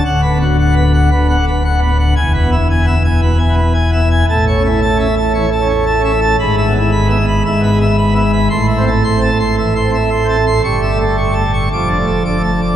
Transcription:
<<
  \new Staff \with { instrumentName = "Pipe organ" } { \time 4/4 \key a \major \tempo 4 = 113 << { fis''8 r2. r8 | gis''8 r2. r8 | a''8 r2. r8 | \key a \minor b''8 r2. r8 |
c'''8 r2. r8 | cis'''8 r4. d'''8 r4. | } \\ { \tuplet 3/2 { r8 b'8 fis'8 fis''8 b'8 fis''8 b'8 fis''8 b'8 fis''8 b'8 fis''8 } | \tuplet 3/2 { r8 b'8 e'8 gis''8 e''8 gis''8 b'8 gis''8 b'8 gis''8 e''8 gis''8 } | \tuplet 3/2 { r8 cis''8 e'8 a''8 e''8 a''8 cis''8 a''8 cis''8 a''8 e''8 a''8 } | \tuplet 3/2 { r8 e''8 e'8 b''8 e''8 b''8 e''8 b''8 e''8 b''8 e''8 b''8 } |
\tuplet 3/2 { r8 e''8 a'8 c'''8 a''8 c'''8 e''8 c'''8 e''8 c'''8 a''8 c'''8 } | \tuplet 3/2 { r8 e''8 a'8 cis'''8 a''8 cis'''8 r8 d''8 a'8 d'''8 a''8 d'''8 } | } >> }
  \new Staff \with { instrumentName = "Pipe organ" } { \time 4/4 \key a \major << { d,8 b16 r8 b16 r8 d,16 b16 d16 r8 b16 r8 | e,8 b16 r8 b16 r8 b,16 r16 b16 r8 b16 r8 | a,8 cis'16 r8 cis'16 r8 e16 r16 cis'16 r8 cis'16 r8 | \key a \minor gis,8 b16 r8 b16 r8 gis,16 b16 gis16 r8 b16 r8 |
a,8 c'16 r8 c'16 r8 e16 r16 c'16 r8 c'16 r8 | g,8 a16 r8 a16 r8 f,16 d'16 a16 r16 d'16 a16 r16 d'16 | } \\ { d,,2 d,,2 | e,,1 | a,,1 | gis,,2 gis,,2 |
a,,1 | g,,2 f,,2 | } >> }
>>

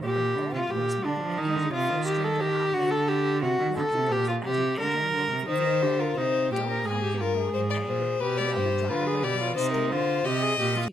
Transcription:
<<
  \new Staff \with { instrumentName = "Violin" } { \time 4/4 \key g \phrygian \tempo 4 = 88 r1 | r1 | c''8. bes'16 c''8 g'8 aes'8 bes'8 c''16 d''16 c''8 | b'16 d''16 c''8 b'8 d''8 c''16 bes'16 c''8 ees''4 | }
  \new Staff \with { instrumentName = "Viola" } { \time 4/4 \key g \phrygian g'8. f'16 g'8 d'8 ees'8 f'8 g'16 a'16 g'8 | fis'16 a'16 g'8 fis'8 a'8 g'16 f'16 g'8 bes'4 | ees'8 g'16 f'16 ees'8 g'16 bes'16 aes'16 g'16 f'16 aes'4~ aes'16 | g'4 f'16 aes'16 g'16 f'16 ees'8 f'8 g'16 aes'16 g'16 f'16 | }
  \new Staff \with { instrumentName = "Cello" } { \clef bass \time 4/4 \key g \phrygian bes,8 d16 c16 bes,8 d16 f16 ees16 d16 c16 ees4~ ees16 | d4 c16 ees16 d16 c16 bes,8 c8 d16 ees16 d16 c16 | ees8 d8 c8 bes,8 aes,8 g,8 aes,8 bes,8 | b,8 g,8 d8 b,8 c8 d8 c8 bes,8 | }
>>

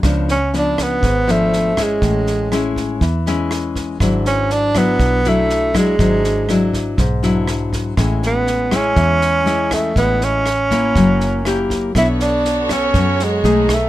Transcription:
<<
  \new Staff \with { instrumentName = "Violin section" } { \time 4/4 \key a \major \tempo 4 = 121 << { r1 | r1 | r1 | r1 |
r1 | r1 | cis''1 | } \\ { r1 | r1 | r1 | r1 |
r1 | r1 | <b fis' a'>2. <b dis' gis'>4 | } >> }
  \new Staff \with { instrumentName = "Nylon-string guitar" } { \time 4/4 \key a \major << { <eis b d'>8 r8 <eis b d'>4 r8 <eis b d'>4 <gis cis' e'>8~ | <gis cis' e'>4 <gis cis' e'>4 r8 <gis cis' e'>4. | <fis d' e'>4. <fis d' e'>4 <fis d' e'>4 <fis d' e'>8 | <fis d' e'>4 <fis d' e'>4 r8 <fis d' e'>4. |
<gis cis' e'>4. <gis cis' e'>4. <gis cis' e'>4 | <gis cis' e'>4 r8 <bes e'>4. <ais e' g'>4 | <d' a' cis''>4. <a' cis''>4. <a dis' gis'>8 r8 | } \\ { cis2 gis,2 | a,2 e2 | gis,2 r2 | gis,2 gis,2 |
a,2 e2 | a,2 fis2 | b2 fis4 r4 | } >> }
  \new Staff \with { instrumentName = "Tenor saxophone" } { \time 4/4 \key a \major r8 cis'8 d'8 b4 a4 gis8~ | gis4. r2 r8 | r8 cis'8 d'8 b4 a4 gis8~ | gis4. r2 r8 |
r8 b4 cis'2 a8 | b8 cis'2. r8 | e'8 d'4 cis'4 gis4 a8 | }
  \new Staff \with { instrumentName = "Fingered electric bass" } { \clef bass \time 4/4 \key a \major cis,2 gis,,2 | a,,2 e,2 | gis,,2 b,,2 | gis,,2 b,,2 |
a,,2 e,2 | a,,2 fis,,2 | b,,2 fis,4 b,,4 | }
  \new DrumStaff \with { instrumentName = "Drums" } \drummode { \time 4/4 <bd ss sn>8 sn8 sn8 <bd ss sn>8 <bd sn>8 sn8 sn8 <bd ss sn>8 | <bd sn>8 sn8 <ss sn>8 <bd sn>8 <bd sn>8 sn8 <ss sn>8 <bd sn>8 | <bd ss sn>8 sn8 sn8 <bd ss sn>8 <bd sn>8 sn8 sn8 <bd ss sn>8 | <bd sn>8 sn8 <ss sn>8 <bd sn>8 <bd sn>8 sn8 <ss sn>8 <bd sn>8 |
<bd ss sn>8 sn8 sn8 <bd ss sn>8 <bd sn>8 sn8 sn8 <bd ss sn>8 | <bd sn>8 sn8 <ss sn>8 <bd sn>8 <bd sn>8 sn8 <ss sn>8 <bd sn>8 | <bd ss sn>8 sn8 sn8 <bd ss sn>8 <bd sn>8 sn8 sn8 <bd ss sn>8 | }
>>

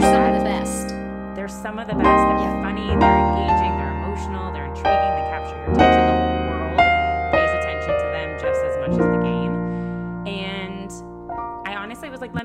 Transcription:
<<
  \new Staff \with { instrumentName = "Grand piano" } { \time 3/4 \key ees \lydian \tempo 4 = 58 << { r2. | r2. | r2. | r2 <f'' bes'' d'''>4 | } \\ { <c'' ees'' g''>2 <ees'' g'' c'''>4 | <f'' g'' bes''>8 a''4. <d'' ees'' g''>8 r8 | <c'' ees'' ges''>4 f''8 ees''8 d''8 c''8 | <d' f' bes'>2~ <d' f' bes'>8 r8 | } >> }
  \new Staff \with { instrumentName = "Grand piano" } { \time 3/4 \key ees \lydian <c, g bes ees' g'>2 <c, g bes ees' g'>4 | <ees, g bes d' f'>2. | <ees, ges bes c' ees'>2. | <bes,, f bes>2. | }
>>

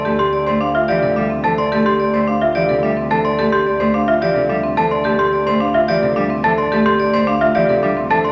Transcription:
<<
  \new Staff \with { instrumentName = "Celesta" } { \time 3/4 \key d \minor \tempo 4 = 108 r16 c'''16 r16 c'''16 r16 e''16 f''16 r8. a''16 c'''16 | r16 c'''16 r16 c'''16 r16 e''16 f''16 r8. a''16 c'''16 | r16 c'''16 r16 c'''16 r16 e''16 f''16 r8. a''16 c'''16 | r16 c'''16 r16 c'''16 r16 e''16 f''16 r8. a''16 c'''16 |
r16 c'''16 r16 c'''16 r16 e''16 f''16 r8. a''16 c'''16 | }
  \new Staff \with { instrumentName = "Vibraphone" } { \time 3/4 \key d \minor a'16 r16 d''16 c''16 f''16 r16 d''16 a'16 e''16 r16 c''16 d''16 | a'16 r16 d''16 c''16 f''16 r16 d''16 a'16 e''16 r16 c''16 d''16 | a'16 r16 d''16 c''16 f''16 r16 d''16 a'16 e''16 r16 c''16 d''16 | a'16 r16 d''16 c''16 f''16 r16 d''16 a'16 e''16 r16 c''16 d''16 |
a'16 r16 d''16 c''16 f''16 r16 d''16 a'16 e''16 r16 c''16 d''16 | }
  \new Staff \with { instrumentName = "Marimba" } { \time 3/4 \key d \minor g'16 g'16 r8 d'16 f'16 g'16 r16 d'16 c'16 a'16 r16 | g'16 g'16 r8 d'16 f'16 g'16 r16 d'16 c'16 a'16 r16 | g'16 g'16 r8 d'16 f'16 g'16 r16 d'16 c'16 a'16 r16 | g'16 g'16 r8 d'16 f'16 g'16 r16 d'16 c'16 a'16 r16 |
g'16 g'16 r8 d'16 f'16 g'16 r16 d'16 c'16 a'16 r16 | }
  \new Staff \with { instrumentName = "Cello" } { \clef bass \time 3/4 \key d \minor a16 r8 a16 r8 e16 c16 g16 r16 e16 r16 | a16 r8 a16 r8 e16 c16 g16 r16 e16 r16 | a16 r8 a16 r8 e16 c16 g16 r16 e16 r16 | a16 r8 a16 r8 e16 c16 g16 r16 e16 r16 |
a16 r8 a16 r8 e16 c16 g16 r16 e16 r16 | }
  \new Staff \with { instrumentName = "Double bass" } { \clef bass \time 3/4 \key d \minor d,2.~ | d,2.~ | d,2.~ | d,2.~ |
d,2. | }
>>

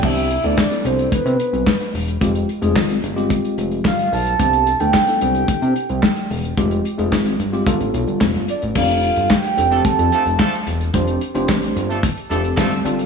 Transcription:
<<
  \new Staff \with { instrumentName = "Soft synth lead" } { \time 4/4 \key f \lydian \tempo 4 = 110 e''8. d''8. c''8 b'4. r8 | r2. f''8 a''8~ | a''8. g''8. g''2 r8 | r2. r8 d''8 |
f''4 g''4 a''4. r8 | r1 | }
  \new Staff \with { instrumentName = "Tine electric piano" } { \time 4/4 \key f \lydian << { d''16 r2. r8. | r1 | r1 | r1 |
r1 | r1 | } \\ { <b d' e' g'>8 r16 <b d' e' a'>16 r16 <b d' e' a'>4~ <b d' e' a'>16 r4. | <aes c' f' g'>8 r16 <aes c' f' aes'>8. r16 <aes c' f' g'>4~ <aes c' f' g'>16 r4 | <b d' e' g'>8 r16 <b d' e' a'>16 r16 <b d' e' a'>4~ <b d' e' a'>16 r4. | <aes c' f' g'>8 r16 <aes c' f' aes'>8. r16 <aes c' f' g'>16 <b d' f' a'>4. r8 |
<c' d' g' a'>4 r8 <c' d' g' a'>16 <c' d' g' a'>4~ <c' d' g' a'>16 r4 | <c' d' g' c''>8 r16 <c' d' g' c''>4 r8. <c' d' g' a'>4 <c' d' f' a'>8 | } >> }
  \new Staff \with { instrumentName = "Horn section" } { \time 4/4 \key f \lydian r1 | r1 | r1 | r1 |
r4. r16 <f a d' a'>16 r8 <f a d' a'>16 r16 <f a d' a'>8 r8 | r4. r16 <f a d' a'>16 r8 <f a d' a'>16 r16 <f a d' a'>8 r8 | }
  \new Staff \with { instrumentName = "Analog synth bass" } { \clef bass \time 4/4 \key f \lydian c,8. d,16 r8 c,8 c16 c16 r16 c,16 r8 e,,8 | f,,8 r16 f,,16 aes,,8 g,,8. r16 f,,8 g,,8 b,,8 | c,8. d,16 r8 c,8 r16 c16 r16 c,16 r8 e,,8 | f,,8 r16 f,,16 aes,,8 g,,8 g,,16 a,,16 b,,16 g,,16 f,,16 g,,16 r16 a,,16 |
f,,8. g,,16 r8 f,,8 f,16 f,16 r16 f,,16 r8 e,,8 | f,,8 r16 f,,16 a,,8 g,,8. r16 f,,8 g,,8 g,,8 | }
  \new DrumStaff \with { instrumentName = "Drums" } \drummode { \time 4/4 <cymc bd>16 hh16 hh16 hh16 <hc bd sn>16 hh16 hh16 hh16 <hh bd>16 hh16 hh16 hh16 <hc bd sn>16 hh16 hho16 hh16 | <hh bd>16 hh16 hh16 hh16 <hc bd sn>16 hh16 hh16 hh16 <hh bd>16 hh16 hh16 hh16 <hc bd sn>16 hh16 hho16 hh16 | <hh bd>16 hh16 hh16 hh16 <hc bd sn>16 hh16 hh16 hh16 <hh bd>16 hh16 hh16 hh16 <hc bd sn>16 hh16 hho16 hh16 | <hh bd>16 hh16 hh16 hh16 <hc bd sn>16 hh16 hh16 hh16 <hh bd>16 hh16 hh16 hh16 <hc bd sn>16 hh16 hh16 hh16 |
<cymc bd>16 hh16 hh16 hh16 <hc bd sn>16 hh16 hh16 hh16 <hh bd>16 hh16 hh16 hh16 <hc bd sn>16 hh16 hh16 hh16 | <hh bd>16 hh16 hh16 hh16 <hc bd sn>16 hh16 hh16 hh16 <hh bd>16 hh16 hh16 hh16 <hc bd sn>16 hh16 hh16 hh16 | }
>>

